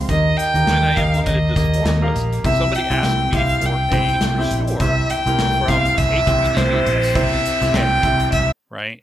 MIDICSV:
0, 0, Header, 1, 6, 480
1, 0, Start_track
1, 0, Tempo, 588235
1, 75, Time_signature, 4, 2, 24, 8
1, 6957, End_track
2, 0, Start_track
2, 0, Title_t, "Violin"
2, 0, Program_c, 0, 40
2, 85, Note_on_c, 0, 75, 89
2, 308, Note_on_c, 0, 79, 104
2, 320, Note_off_c, 0, 75, 0
2, 788, Note_on_c, 0, 77, 92
2, 800, Note_off_c, 0, 79, 0
2, 1021, Note_off_c, 0, 77, 0
2, 1026, Note_on_c, 0, 75, 77
2, 1719, Note_off_c, 0, 75, 0
2, 2005, Note_on_c, 0, 76, 100
2, 2247, Note_on_c, 0, 79, 102
2, 2260, Note_off_c, 0, 76, 0
2, 2723, Note_off_c, 0, 79, 0
2, 2745, Note_on_c, 0, 77, 88
2, 2985, Note_on_c, 0, 79, 92
2, 2997, Note_off_c, 0, 77, 0
2, 3692, Note_off_c, 0, 79, 0
2, 3925, Note_on_c, 0, 76, 92
2, 4163, Note_on_c, 0, 79, 96
2, 4175, Note_off_c, 0, 76, 0
2, 4639, Note_on_c, 0, 77, 103
2, 4651, Note_off_c, 0, 79, 0
2, 4881, Note_on_c, 0, 76, 100
2, 4894, Note_off_c, 0, 77, 0
2, 5360, Note_on_c, 0, 72, 96
2, 5372, Note_off_c, 0, 76, 0
2, 5838, Note_on_c, 0, 76, 98
2, 5850, Note_off_c, 0, 72, 0
2, 6324, Note_on_c, 0, 79, 102
2, 6336, Note_off_c, 0, 76, 0
2, 6788, Note_off_c, 0, 79, 0
2, 6793, Note_on_c, 0, 76, 91
2, 6957, Note_off_c, 0, 76, 0
2, 6957, End_track
3, 0, Start_track
3, 0, Title_t, "Grand piano"
3, 0, Program_c, 1, 0
3, 0, Control_c, 1, 64, 127
3, 0, Note_on_c, 1, 65, 69
3, 0, Note_on_c, 1, 68, 73
3, 0, Note_on_c, 1, 70, 79
3, 71, Note_on_c, 1, 58, 60
3, 72, Note_on_c, 1, 63, 59
3, 74, Note_on_c, 1, 51, 55
3, 78, Note_on_c, 1, 67, 55
3, 80, Note_on_c, 1, 75, 76
3, 87, Control_c, 1, 64, 0
3, 91, Note_off_c, 1, 65, 0
3, 93, Note_off_c, 1, 68, 0
3, 95, Note_off_c, 1, 70, 0
3, 234, Control_c, 1, 64, 127
3, 378, Note_off_c, 1, 58, 0
3, 378, Note_off_c, 1, 63, 0
3, 381, Note_off_c, 1, 67, 0
3, 382, Note_off_c, 1, 75, 0
3, 448, Note_on_c, 1, 58, 59
3, 450, Note_on_c, 1, 63, 56
3, 453, Note_on_c, 1, 75, 68
3, 454, Note_on_c, 1, 67, 54
3, 740, Note_off_c, 1, 58, 0
3, 741, Note_off_c, 1, 63, 0
3, 742, Note_off_c, 1, 75, 0
3, 743, Note_off_c, 1, 67, 0
3, 762, Note_off_c, 1, 51, 0
3, 787, Note_on_c, 1, 58, 64
3, 789, Note_on_c, 1, 63, 56
3, 792, Note_on_c, 1, 67, 59
3, 795, Note_on_c, 1, 75, 66
3, 1198, Note_off_c, 1, 58, 0
3, 1199, Note_off_c, 1, 63, 0
3, 1201, Note_off_c, 1, 67, 0
3, 1202, Note_off_c, 1, 75, 0
3, 1273, Note_on_c, 1, 58, 73
3, 1274, Note_on_c, 1, 63, 58
3, 1278, Note_on_c, 1, 67, 61
3, 1279, Note_on_c, 1, 75, 69
3, 1579, Note_off_c, 1, 58, 0
3, 1580, Note_off_c, 1, 63, 0
3, 1582, Note_off_c, 1, 67, 0
3, 1582, Note_off_c, 1, 75, 0
3, 1645, Note_on_c, 1, 58, 81
3, 1649, Note_on_c, 1, 67, 67
3, 1650, Note_on_c, 1, 63, 60
3, 1652, Note_on_c, 1, 77, 81
3, 1938, Note_off_c, 1, 58, 0
3, 1941, Note_off_c, 1, 63, 0
3, 1941, Note_off_c, 1, 67, 0
3, 1942, Note_off_c, 1, 77, 0
3, 1992, Note_on_c, 1, 60, 57
3, 1995, Note_on_c, 1, 64, 54
3, 1998, Note_on_c, 1, 48, 58
3, 1998, Note_on_c, 1, 67, 58
3, 2001, Note_on_c, 1, 76, 70
3, 2007, Control_c, 1, 64, 0
3, 2132, Control_c, 1, 64, 127
3, 2299, Note_off_c, 1, 60, 0
3, 2300, Note_off_c, 1, 64, 0
3, 2302, Note_off_c, 1, 67, 0
3, 2303, Note_off_c, 1, 76, 0
3, 2366, Note_on_c, 1, 60, 69
3, 2368, Note_on_c, 1, 64, 58
3, 2372, Note_on_c, 1, 67, 63
3, 2375, Note_on_c, 1, 76, 71
3, 2659, Note_off_c, 1, 60, 0
3, 2660, Note_off_c, 1, 64, 0
3, 2662, Note_off_c, 1, 67, 0
3, 2664, Note_off_c, 1, 76, 0
3, 2685, Note_off_c, 1, 48, 0
3, 2712, Note_on_c, 1, 60, 65
3, 2714, Note_on_c, 1, 64, 61
3, 2717, Note_on_c, 1, 67, 61
3, 2720, Note_on_c, 1, 76, 68
3, 3122, Note_off_c, 1, 60, 0
3, 3122, Note_off_c, 1, 64, 0
3, 3124, Note_off_c, 1, 67, 0
3, 3125, Note_off_c, 1, 76, 0
3, 3194, Note_on_c, 1, 60, 61
3, 3195, Note_on_c, 1, 64, 59
3, 3197, Note_on_c, 1, 67, 63
3, 3203, Note_on_c, 1, 72, 80
3, 3500, Note_off_c, 1, 60, 0
3, 3501, Note_off_c, 1, 64, 0
3, 3502, Note_off_c, 1, 67, 0
3, 3505, Note_off_c, 1, 72, 0
3, 3574, Note_on_c, 1, 60, 77
3, 3574, Note_on_c, 1, 64, 69
3, 3578, Note_on_c, 1, 67, 65
3, 3581, Note_on_c, 1, 76, 81
3, 3864, Note_off_c, 1, 60, 0
3, 3864, Note_off_c, 1, 64, 0
3, 3866, Note_off_c, 1, 67, 0
3, 3867, Note_off_c, 1, 76, 0
3, 3917, Note_on_c, 1, 60, 67
3, 3921, Note_on_c, 1, 64, 61
3, 3922, Note_on_c, 1, 48, 54
3, 3922, Note_on_c, 1, 67, 59
3, 3925, Note_on_c, 1, 76, 76
3, 4222, Note_off_c, 1, 60, 0
3, 4224, Note_off_c, 1, 64, 0
3, 4225, Note_off_c, 1, 67, 0
3, 4226, Note_off_c, 1, 76, 0
3, 4295, Note_on_c, 1, 60, 68
3, 4298, Note_on_c, 1, 64, 62
3, 4300, Note_on_c, 1, 67, 66
3, 4304, Note_on_c, 1, 70, 82
3, 4584, Note_off_c, 1, 60, 0
3, 4586, Note_off_c, 1, 64, 0
3, 4587, Note_off_c, 1, 67, 0
3, 4589, Note_off_c, 1, 70, 0
3, 4607, Note_off_c, 1, 48, 0
3, 4637, Note_on_c, 1, 60, 72
3, 4638, Note_on_c, 1, 67, 66
3, 4639, Note_on_c, 1, 64, 64
3, 4645, Note_on_c, 1, 76, 80
3, 5044, Note_off_c, 1, 60, 0
3, 5045, Note_off_c, 1, 64, 0
3, 5045, Note_off_c, 1, 67, 0
3, 5048, Note_off_c, 1, 76, 0
3, 5114, Note_on_c, 1, 60, 71
3, 5118, Note_on_c, 1, 67, 62
3, 5119, Note_on_c, 1, 64, 60
3, 5123, Note_on_c, 1, 79, 76
3, 5420, Note_off_c, 1, 60, 0
3, 5422, Note_off_c, 1, 67, 0
3, 5423, Note_off_c, 1, 64, 0
3, 5425, Note_off_c, 1, 79, 0
3, 5488, Note_on_c, 1, 60, 64
3, 5488, Note_on_c, 1, 64, 61
3, 5491, Note_on_c, 1, 67, 57
3, 5492, Note_on_c, 1, 76, 76
3, 5781, Note_off_c, 1, 60, 0
3, 5781, Note_off_c, 1, 64, 0
3, 5782, Note_off_c, 1, 67, 0
3, 5783, Note_off_c, 1, 76, 0
3, 5833, Note_on_c, 1, 60, 71
3, 5835, Note_on_c, 1, 48, 59
3, 5836, Note_on_c, 1, 64, 65
3, 5839, Note_on_c, 1, 72, 76
3, 5840, Note_on_c, 1, 67, 64
3, 6140, Note_off_c, 1, 60, 0
3, 6141, Note_off_c, 1, 64, 0
3, 6143, Note_off_c, 1, 67, 0
3, 6143, Note_off_c, 1, 72, 0
3, 6212, Note_on_c, 1, 60, 66
3, 6212, Note_on_c, 1, 64, 66
3, 6216, Note_on_c, 1, 67, 63
3, 6219, Note_on_c, 1, 76, 78
3, 6503, Note_off_c, 1, 60, 0
3, 6503, Note_off_c, 1, 64, 0
3, 6505, Note_off_c, 1, 67, 0
3, 6506, Note_off_c, 1, 76, 0
3, 6524, Note_off_c, 1, 48, 0
3, 6551, Note_on_c, 1, 60, 69
3, 6553, Note_on_c, 1, 64, 63
3, 6558, Note_on_c, 1, 67, 61
3, 6559, Note_on_c, 1, 76, 69
3, 6957, Note_off_c, 1, 60, 0
3, 6957, Note_off_c, 1, 64, 0
3, 6957, Note_off_c, 1, 67, 0
3, 6957, Note_off_c, 1, 76, 0
3, 6957, End_track
4, 0, Start_track
4, 0, Title_t, "Fingered electric bass"
4, 0, Program_c, 2, 33
4, 71, Note_on_c, 2, 39, 76
4, 270, Note_off_c, 2, 39, 0
4, 442, Note_on_c, 2, 39, 82
4, 532, Note_off_c, 2, 39, 0
4, 551, Note_on_c, 2, 39, 91
4, 750, Note_off_c, 2, 39, 0
4, 792, Note_on_c, 2, 39, 85
4, 991, Note_off_c, 2, 39, 0
4, 1031, Note_on_c, 2, 39, 93
4, 1230, Note_off_c, 2, 39, 0
4, 1275, Note_on_c, 2, 39, 94
4, 1472, Note_off_c, 2, 39, 0
4, 1510, Note_on_c, 2, 39, 84
4, 1710, Note_off_c, 2, 39, 0
4, 1752, Note_on_c, 2, 34, 74
4, 1951, Note_off_c, 2, 34, 0
4, 1992, Note_on_c, 2, 36, 78
4, 2191, Note_off_c, 2, 36, 0
4, 2367, Note_on_c, 2, 36, 80
4, 2456, Note_off_c, 2, 36, 0
4, 2476, Note_on_c, 2, 36, 95
4, 2673, Note_off_c, 2, 36, 0
4, 2714, Note_on_c, 2, 36, 91
4, 2912, Note_off_c, 2, 36, 0
4, 2959, Note_on_c, 2, 36, 99
4, 3155, Note_off_c, 2, 36, 0
4, 3194, Note_on_c, 2, 36, 94
4, 3392, Note_off_c, 2, 36, 0
4, 3438, Note_on_c, 2, 36, 81
4, 3635, Note_off_c, 2, 36, 0
4, 3680, Note_on_c, 2, 34, 74
4, 3876, Note_off_c, 2, 34, 0
4, 3916, Note_on_c, 2, 36, 86
4, 4114, Note_off_c, 2, 36, 0
4, 4291, Note_on_c, 2, 36, 81
4, 4378, Note_off_c, 2, 36, 0
4, 4401, Note_on_c, 2, 36, 97
4, 4597, Note_off_c, 2, 36, 0
4, 4636, Note_on_c, 2, 36, 93
4, 4834, Note_off_c, 2, 36, 0
4, 4877, Note_on_c, 2, 36, 98
4, 5075, Note_off_c, 2, 36, 0
4, 5117, Note_on_c, 2, 36, 100
4, 5315, Note_off_c, 2, 36, 0
4, 5358, Note_on_c, 2, 36, 79
4, 5555, Note_off_c, 2, 36, 0
4, 5601, Note_on_c, 2, 34, 82
4, 5838, Note_off_c, 2, 34, 0
4, 5838, Note_on_c, 2, 36, 94
4, 6035, Note_off_c, 2, 36, 0
4, 6212, Note_on_c, 2, 36, 95
4, 6299, Note_off_c, 2, 36, 0
4, 6316, Note_on_c, 2, 36, 94
4, 6514, Note_off_c, 2, 36, 0
4, 6554, Note_on_c, 2, 36, 88
4, 6752, Note_off_c, 2, 36, 0
4, 6793, Note_on_c, 2, 36, 88
4, 6957, Note_off_c, 2, 36, 0
4, 6957, End_track
5, 0, Start_track
5, 0, Title_t, "Noise sweep"
5, 0, Program_c, 3, 103
5, 3918, Note_on_c, 3, 60, 71
5, 6957, Note_off_c, 3, 60, 0
5, 6957, End_track
6, 0, Start_track
6, 0, Title_t, "Drums"
6, 72, Note_on_c, 9, 36, 78
6, 72, Note_on_c, 9, 42, 71
6, 154, Note_off_c, 9, 36, 0
6, 154, Note_off_c, 9, 42, 0
6, 318, Note_on_c, 9, 42, 67
6, 400, Note_off_c, 9, 42, 0
6, 450, Note_on_c, 9, 42, 47
6, 532, Note_off_c, 9, 42, 0
6, 550, Note_on_c, 9, 38, 95
6, 550, Note_on_c, 9, 42, 52
6, 632, Note_off_c, 9, 38, 0
6, 632, Note_off_c, 9, 42, 0
6, 792, Note_on_c, 9, 36, 78
6, 794, Note_on_c, 9, 42, 70
6, 874, Note_off_c, 9, 36, 0
6, 875, Note_off_c, 9, 42, 0
6, 930, Note_on_c, 9, 42, 51
6, 1012, Note_off_c, 9, 42, 0
6, 1029, Note_on_c, 9, 42, 82
6, 1033, Note_on_c, 9, 36, 84
6, 1110, Note_off_c, 9, 42, 0
6, 1115, Note_off_c, 9, 36, 0
6, 1274, Note_on_c, 9, 36, 78
6, 1275, Note_on_c, 9, 42, 61
6, 1356, Note_off_c, 9, 36, 0
6, 1357, Note_off_c, 9, 42, 0
6, 1416, Note_on_c, 9, 42, 50
6, 1498, Note_off_c, 9, 42, 0
6, 1515, Note_on_c, 9, 38, 96
6, 1515, Note_on_c, 9, 42, 71
6, 1596, Note_off_c, 9, 42, 0
6, 1597, Note_off_c, 9, 38, 0
6, 1760, Note_on_c, 9, 42, 74
6, 1842, Note_off_c, 9, 42, 0
6, 1898, Note_on_c, 9, 42, 44
6, 1979, Note_off_c, 9, 42, 0
6, 1995, Note_on_c, 9, 36, 98
6, 1995, Note_on_c, 9, 42, 80
6, 2076, Note_off_c, 9, 36, 0
6, 2076, Note_off_c, 9, 42, 0
6, 2240, Note_on_c, 9, 42, 57
6, 2322, Note_off_c, 9, 42, 0
6, 2374, Note_on_c, 9, 42, 42
6, 2456, Note_off_c, 9, 42, 0
6, 2475, Note_on_c, 9, 38, 88
6, 2475, Note_on_c, 9, 42, 53
6, 2556, Note_off_c, 9, 38, 0
6, 2557, Note_off_c, 9, 42, 0
6, 2716, Note_on_c, 9, 36, 88
6, 2716, Note_on_c, 9, 42, 79
6, 2797, Note_off_c, 9, 36, 0
6, 2798, Note_off_c, 9, 42, 0
6, 2851, Note_on_c, 9, 42, 49
6, 2932, Note_off_c, 9, 42, 0
6, 2949, Note_on_c, 9, 42, 76
6, 3031, Note_off_c, 9, 42, 0
6, 3196, Note_on_c, 9, 36, 84
6, 3198, Note_on_c, 9, 42, 59
6, 3278, Note_off_c, 9, 36, 0
6, 3279, Note_off_c, 9, 42, 0
6, 3334, Note_on_c, 9, 42, 45
6, 3416, Note_off_c, 9, 42, 0
6, 3434, Note_on_c, 9, 42, 68
6, 3435, Note_on_c, 9, 38, 80
6, 3516, Note_off_c, 9, 38, 0
6, 3516, Note_off_c, 9, 42, 0
6, 3678, Note_on_c, 9, 42, 75
6, 3760, Note_off_c, 9, 42, 0
6, 3815, Note_on_c, 9, 42, 46
6, 3896, Note_off_c, 9, 42, 0
6, 3916, Note_on_c, 9, 42, 84
6, 3917, Note_on_c, 9, 36, 87
6, 3997, Note_off_c, 9, 42, 0
6, 3999, Note_off_c, 9, 36, 0
6, 4160, Note_on_c, 9, 42, 73
6, 4242, Note_off_c, 9, 42, 0
6, 4297, Note_on_c, 9, 42, 45
6, 4378, Note_off_c, 9, 42, 0
6, 4396, Note_on_c, 9, 38, 99
6, 4396, Note_on_c, 9, 42, 54
6, 4477, Note_off_c, 9, 38, 0
6, 4478, Note_off_c, 9, 42, 0
6, 4638, Note_on_c, 9, 36, 81
6, 4638, Note_on_c, 9, 42, 82
6, 4719, Note_off_c, 9, 36, 0
6, 4720, Note_off_c, 9, 42, 0
6, 4776, Note_on_c, 9, 42, 49
6, 4858, Note_off_c, 9, 42, 0
6, 4878, Note_on_c, 9, 42, 89
6, 4880, Note_on_c, 9, 36, 84
6, 4960, Note_off_c, 9, 42, 0
6, 4961, Note_off_c, 9, 36, 0
6, 5117, Note_on_c, 9, 42, 57
6, 5118, Note_on_c, 9, 36, 85
6, 5199, Note_off_c, 9, 42, 0
6, 5200, Note_off_c, 9, 36, 0
6, 5259, Note_on_c, 9, 42, 46
6, 5341, Note_off_c, 9, 42, 0
6, 5359, Note_on_c, 9, 38, 95
6, 5359, Note_on_c, 9, 42, 65
6, 5441, Note_off_c, 9, 38, 0
6, 5441, Note_off_c, 9, 42, 0
6, 5602, Note_on_c, 9, 42, 78
6, 5683, Note_off_c, 9, 42, 0
6, 5741, Note_on_c, 9, 42, 52
6, 5823, Note_off_c, 9, 42, 0
6, 5838, Note_on_c, 9, 36, 98
6, 5843, Note_on_c, 9, 42, 74
6, 5920, Note_off_c, 9, 36, 0
6, 5925, Note_off_c, 9, 42, 0
6, 6084, Note_on_c, 9, 42, 65
6, 6165, Note_off_c, 9, 42, 0
6, 6214, Note_on_c, 9, 42, 45
6, 6296, Note_off_c, 9, 42, 0
6, 6317, Note_on_c, 9, 38, 101
6, 6317, Note_on_c, 9, 42, 47
6, 6398, Note_off_c, 9, 38, 0
6, 6399, Note_off_c, 9, 42, 0
6, 6555, Note_on_c, 9, 36, 88
6, 6555, Note_on_c, 9, 42, 81
6, 6636, Note_off_c, 9, 42, 0
6, 6637, Note_off_c, 9, 36, 0
6, 6689, Note_on_c, 9, 42, 55
6, 6771, Note_off_c, 9, 42, 0
6, 6791, Note_on_c, 9, 42, 87
6, 6795, Note_on_c, 9, 36, 86
6, 6872, Note_off_c, 9, 42, 0
6, 6877, Note_off_c, 9, 36, 0
6, 6957, End_track
0, 0, End_of_file